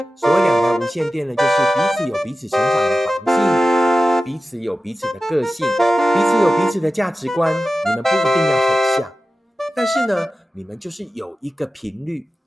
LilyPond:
\new Staff \with { instrumentName = "Bandoneon" } { \time 3/4 \key f \mixolydian \tempo 4 = 157 << { r8 d''4 d''8 c''8 bes'8 | r8 g''4 g''8 ees''8 d''8 | r8 ees''4 ees''8 c''8 a'8~ | a'2 r4 |
\key c \mixolydian r4 c''8 a'8 bes'8 c''8 | d''8 bes'2 r8 | r4 b'8 c''8 d''8 f''8 | g''8 e''2 r8 |
r4 d''8 e''8 f''8 d''8 | } \\ { r8 <f' bes'>4. r4 | r8 <b' d''>4. r4 | r8 <g' c''>4. r8 <c' f'>8~ | <c' f'>2 r4 |
r2. | <f' bes'>8 <d' f'>2 r8 | r2. | <c'' e''>8 <g' c''>2 r8 |
r2. | } >> }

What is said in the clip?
所谓两台无线电呢，就是彼此有彼此成长的环境。彼此有彼此的个性，彼此有彼此的价值观。你们不一定要很像，但是呢，你们就是有一个频率。